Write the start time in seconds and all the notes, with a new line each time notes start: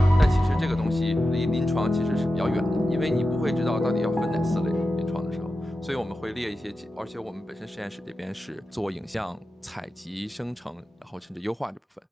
Already playing: F#1 F#2 B2 D#3 F#3 D#4 F#4 B5
0.22 F#4, kick, ride
0.54 E2
0.85 E3
1.17 B2
1.47 E3
1.80 G#3
2.12 E3
2.44 B1
2.77 E3
3.11 B2
3.45 E3
3.80 G#3 B4
4.17 E3 G#5
4.35 E2
4.42 B2
4.51 F#3
4.58 E4
4.65 G#4
4.73 B4